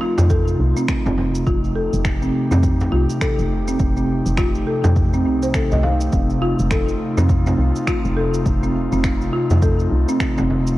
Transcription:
Already playing: analog synth pad C3 A3 D#4 F4, singing bowl F3 F4
0.01 marimba F4
0.18 fm bass F2, frame drum, shaker
0.30 marimba A4, kick, shaker
0.47 shaker
0.59 fm bass C2
0.77 marimba C4, shaker
0.88 finger snap, kick, shaker
1.06 fm bass F1, marimba C4, frame drum, shaker
1.18 frame drum
1.35 shaker
1.46 fm bass F1, marimba F4, analog synth pad G4, kick, shaker
1.64 shaker
1.75 marimba A4
1.93 fm bass F1, shaker
2.05 finger snap, kick, shaker
2.22 marimba C4, shaker
2.51 fm bass F2, marimba C4, frame drum, shaker
2.63 kick, shaker
2.80 frame drum, shaker
2.92 fm bass C2, marimba F4
3.10 shaker
3.21 marimba A4, finger snap, kick, shaker
3.39 fm bass F1, shaker
3.68 marimba C4, shaker
3.79 fm bass F1, kick, shaker
3.97 marimba C4, shaker
4.26 fm bass F1, shaker
4.38 marimba F4, finger snap, kick, shaker
4.55 shaker
4.67 marimba A4
4.84 fm bass F2, frame drum, shaker
4.96 kick, shaker
5.13 marimba C4, shaker
5.25 fm bass C2, marimba C4
5.42 marimba C5, shaker
5.54 marimba A4, finger snap, kick, shaker
5.71 fm bass C2, marimba D#5, frame drum, shaker
5.83 marimba F5, frame drum
6.01 shaker
6.12 fm bass F1, singing bowl C4, analog synth pad F4, kick, shaker
6.30 shaker
6.42 marimba F4
6.59 fm bass F1, shaker
6.71 marimba A4, finger snap, kick, shaker
6.88 shaker
7.17 fm bass F2, marimba C4, frame drum, shaker
7.29 kick, shaker
7.46 marimba C4, frame drum, shaker
7.58 fm bass C2
7.76 shaker
7.87 marimba F4, finger snap, kick, shaker
8.05 fm bass F1, shaker
8.17 marimba A4
8.34 shaker
8.46 fm bass F1, kick, shaker
8.63 marimba C4, shaker
8.92 fm bass F1, marimba C4, shaker
9.04 finger snap, kick, shaker
9.21 shaker
9.33 marimba F4
9.50 fm bass F2, frame drum, shaker
9.62 marimba A4, kick, shaker
9.79 shaker
9.91 fm bass C2
10.09 marimba C4, shaker
10.20 finger snap, kick, shaker
10.38 fm bass F1, marimba C4, frame drum, shaker
10.50 frame drum
10.67 shaker

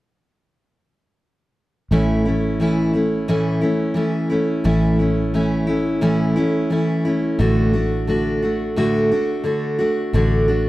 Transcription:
1.91 fingered electric bass A1, steel-string acoustic guitar A2 E3 A3 C#4 E4
2.25 steel-string acoustic guitar A3 C#4 E4
2.60 steel-string acoustic guitar E3 A3 C#4 E4
2.93 steel-string acoustic guitar A3 C#4 E4
3.28 steel-string acoustic guitar A2 E3 A3 C#4 E4
3.61 steel-string acoustic guitar A3 C#4 E4
3.94 steel-string acoustic guitar E3 A3 C#4 E4
4.30 steel-string acoustic guitar A3 C#4 E4
4.64 fingered electric bass A1, steel-string acoustic guitar A2 E3 A3 C#4 E4
4.99 steel-string acoustic guitar A3 C#4 E4
5.34 steel-string acoustic guitar E3 A3 C#4 E4
5.67 steel-string acoustic guitar A3 C#4 E4
6.01 steel-string acoustic guitar A2 E3 A3 C#4 E4
6.36 steel-string acoustic guitar A3 C#4 E4
6.70 steel-string acoustic guitar E3 A3 C#4 E4
7.05 steel-string acoustic guitar A3 C#4 E4
7.39 fingered electric bass A1, steel-string acoustic guitar A2 D3 A3 D4 F#4
7.73 steel-string acoustic guitar A3 D4 F#4
8.07 steel-string acoustic guitar D3 A3 D4 F#4
8.42 steel-string acoustic guitar A3 D4 F#4
8.76 steel-string acoustic guitar A2 D3 A3 D4 F#4
9.12 steel-string acoustic guitar A3 D4 F#4
9.44 steel-string acoustic guitar D3 A3 D4 F#4
9.79 steel-string acoustic guitar A3 D4 F#4
10.13 fingered electric bass A1, steel-string acoustic guitar A2 D3 A3 D4 F#4
10.48 steel-string acoustic guitar A3 D4 F#4

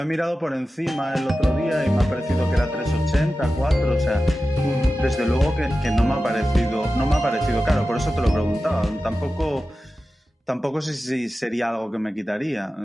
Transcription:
0.87 vibraphone G5, snare
1.15 snare
1.29 vibraphone D#5, mid tom
1.42 fingered electric bass D#2, reed electric piano D#3 A#3 G4 D5, clean electric guitar D#4 G4 D5, string section A#4 A#5, kick, closed hi-hat, muted conga
1.71 muted clean electric guitar stroke, open hi-hat, muted conga
1.86 fingered electric bass G2, clean electric guitar D#4 G4 D5
2.00 kick, snare, closed hi-hat, high conga
2.15 muted clean electric guitar stroke
2.29 fingered electric bass F2, clean electric guitar D#4 G4 D5, open hi-hat
2.44 clean electric guitar D#4 G4 D#5
2.56 vibraphone D5, muted clean electric guitar stroke, kick, closed hi-hat, muted conga
2.72 clean electric guitar D#4 G4 D5
2.85 fingered electric bass D#2, clean electric guitar D#4 G4 D5, open hi-hat, low conga
3.00 muted clean electric guitar stroke
3.14 fingered electric bass D#3, kick, snare, closed hi-hat, high conga
3.29 muted clean electric guitar stroke
3.42 fingered electric bass D#2, clean electric guitar D#4 G4 D5, open hi-hat, high conga
3.57 fingered electric bass C2, muted clean electric guitar stroke
3.69 fingered electric bass C#2, reed electric piano C#3 C#4 E4 C5, clean electric guitar G#4 C5 F5, string section G#4 G#5, vibraphone C5, kick, closed hi-hat, muted conga
3.78 reed electric piano F4
3.99 muted clean electric guitar stroke, open hi-hat, muted conga
4.14 fingered electric bass D#2, clean electric guitar G#4 C5 F5
4.28 kick, snare, closed hi-hat, high conga
4.42 fingered electric bass C#2, muted clean electric guitar stroke
4.56 fingered electric bass C#3, clean electric guitar G#4 C5 G5, open hi-hat, low conga
4.71 clean electric guitar G#4 C5 G5
4.83 muted clean electric guitar stroke, kick, closed hi-hat, muted conga, low conga
4.99 fingered electric bass C#2, clean electric guitar G#4 C5 G5
5.12 clean electric guitar G#4 C5 F5, open hi-hat
5.27 fingered electric bass D#2, muted clean electric guitar stroke
5.41 fingered electric bass C#2, vibraphone G#5, muted clean electric guitar stroke, kick, snare, closed hi-hat, high conga
5.56 muted clean electric guitar stroke
5.69 fingered electric bass G1, clean electric guitar G#4 C5 F5, open hi-hat, high conga
5.84 vibraphone F5, muted clean electric guitar stroke
5.96 fingered electric bass G#1, reed electric piano G#3 D#4 F4 A#4, clean electric guitar G#4 C5 F5, string section C5 C6, kick, closed hi-hat, muted conga
6.06 reed electric piano C5
6.25 muted clean electric guitar stroke, open hi-hat, muted conga
6.40 fingered electric bass C2, clean electric guitar G#4 C5 F5
6.55 muted clean electric guitar stroke, kick, snare, closed hi-hat, high conga
6.69 muted clean electric guitar stroke
6.83 fingered electric bass A#1, clean electric guitar G#4 C5 F5, open hi-hat
6.97 clean electric guitar G#4 C5 G5
7.11 vibraphone F5, muted clean electric guitar stroke, kick, closed hi-hat, muted conga
7.26 clean electric guitar G#4 C5 F5
7.40 fingered electric bass G#1, clean electric guitar G#4 C5 F5, open hi-hat, muted conga, low conga
7.54 muted clean electric guitar stroke
7.69 fingered electric bass G#2, kick, snare, closed hi-hat, high conga
7.83 muted clean electric guitar stroke
7.96 fingered electric bass G#1, clean electric guitar G#4 C5 F5, snare, open hi-hat, high conga
8.12 fingered electric bass E1, muted clean electric guitar stroke
8.25 fingered electric bass F1, reed electric piano F3 C4 D#4 G#4, clean electric guitar D#4 G#4 C5, string section A#4 A#5, vibraphone D#5, kick, closed hi-hat, muted conga
8.54 muted clean electric guitar stroke, open hi-hat, muted conga
8.69 fingered electric bass F2, clean electric guitar D#4 G#4 C5
8.83 muted clean electric guitar stroke, kick, snare, closed hi-hat, high conga
8.98 fingered electric bass F1, muted clean electric guitar stroke
9.12 fingered electric bass F2, clean electric guitar D#4 G#4 D5, open hi-hat, low conga
9.26 clean electric guitar D#4 G#4 D5
9.40 muted clean electric guitar stroke, kick, snare, muted conga, low conga
9.55 fingered electric bass F1, clean electric guitar D#4 G#4 D5, snare
9.69 clean electric guitar D#4 G#4 C5, muted conga
9.84 fingered electric bass G1, high tom
9.96 fingered electric bass F1, string section C5 C6, muted clean electric guitar stroke, kick, mid tom, high conga
10.12 muted clean electric guitar stroke
10.26 fingered electric bass E1, clean electric guitar D#4 G#4 C5, floor tom, high conga
10.40 muted clean electric guitar stroke, floor tom

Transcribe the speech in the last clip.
he mirado por encima el otro día y me ha parecido que era 380, 4, o sea, desde luego que, no me ha parecido, no me ha parecido caro, por eso te lo preguntaba. Tampoco, tampoco sé si sería algo que me quitaría.